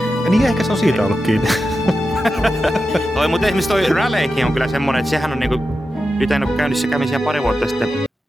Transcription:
Already playing: E1 E2 A3 D4 G4 A4 B4 D5 G5 A5 B5 D6
0.37 E2 A4 A5, taiko
0.87 E2
1.36 E2 A4 A5, taiko
1.62 taiko low
1.86 E3 G4 G5
2.12 taiko low
2.37 D#2 C#3 D#3 A#3 A4 A5, taiko
2.63 taiko low
2.90 D#4
3.15 taiko low
3.40 D#3 G4 G5, taiko
3.92 D#3
4.43 D#3, taiko
4.92 D#3 G5
5.44 D#3, taiko
5.69 taiko low
5.95 G#3 D#4 G#4
6.20 taiko low
6.45 G#1 G#2 B3 D#4 G#4 B4 G#5 B5 D#6, taiko
6.95 G#1 G#2 F#4 G#4 B4
7.20 G#1 G#4
7.44 G#1 G#3 G#4 B4, taiko
7.70 G#1 G#4 A4
7.94 G#1 G#2 C#4 G#4 B4 C#5

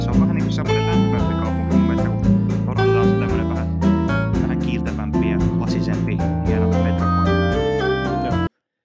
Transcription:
Already playing: A#3 G#5
0.12 A1 A2 G3 C4 E4, kick, cross-stick, snare
0.39 snare
0.65 A1 A4 E5, cross-stick, snare
0.84 G5
0.91 G3 C4 E4, kick, snare
1.02 A5
1.17 E2 E3 E4, kick, snare
1.44 C4, snare
1.70 G3 C4 E4, cross-stick, snare
1.96 A1 C4, kick, snare
2.23 A1 A2 G3 A#3 C#4, kick, snare
2.49 cross-stick, snare
2.75 A1 G4, snare
3.02 G3 A#3 C#4, kick, snare
3.28 E2 E3, kick, cross-stick, snare
3.32 E4
3.55 C#4, snare
3.81 G3 A#3 C#4 E4 A#5, snare
4.07 A1 C#4, kick, snare
4.33 D2 D3 F3 C4 E4, kick, cross-stick, snare
4.60 snare
4.86 D2, cross-stick, snare
5.13 F3 C4 E4 A5, kick, snare
5.39 A1 A2, kick, snare
5.66 F3 C4 E4, snare
5.92 cross-stick, snare
6.18 E2 D#3 A3 D4 G5, kick, snare
6.45 F2 A3, kick, snare
6.71 C4 F5, cross-stick, snare
6.98 F2 D#4, snare
7.24 D#3 A3 D4 G4 D5, kick, snare
7.42 F5
7.50 C2 C3, kick, cross-stick, snare
7.55 A4
7.78 G4, snare
8.04 D#3 A3 D4 F4, snare
8.30 F2 E4, kick, snare

